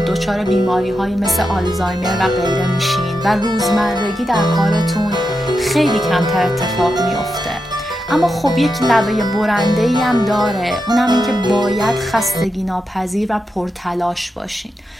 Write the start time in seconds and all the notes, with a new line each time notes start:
Already playing: E3 B3 E4 G#4
0.46 B2
1.24 E2 E4 A4
1.65 G#4
1.86 C5
2.03 A2 A4 C5 F5
2.22 B2
2.45 C3 E5
2.63 C3
2.82 D5
3.21 C5
3.42 A4
3.59 D3 D4 F4 B4
3.96 A4
4.33 E3 D4 E4 G#4
4.54 B4
4.72 A4
4.92 C5
5.12 D3 E4 G#4 B4
5.28 C3
5.46 B2 G#4
5.66 C3
5.86 D3 E4 G#4 C5
6.04 E3
6.22 D3 B4
6.41 C3
6.60 A2 C5 E5 A5
6.77 B2
6.96 C3 F5
7.14 D3
7.34 A4 C5 E5
7.71 D5
7.90 B4
8.08 E3 C5
8.46 E3 B4
8.63 D3
8.82 C3 C4 E4 A4
9.02 C5
9.20 B4
9.56 E3 E4 A4 C5
9.94 D3 A4
10.12 C3
10.32 C5
10.39 B4
10.46 C5
10.71 D5
10.90 F5
11.07 G#2 G#4 B4 E5
11.43 B2 G#5
11.62 B5
11.79 C3 E5 G#5 C6
12.16 D3 B5
12.34 E3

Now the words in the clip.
دچار بیماری های مثل آلزایمر و غیره میشین. و روزمرگی در کارتون خیلی کمتر اتفاق میافته. اما خب یک لبه برنده ای هم داره. اونم این که باید خستگی ناپذیر و پرتلاش باشین.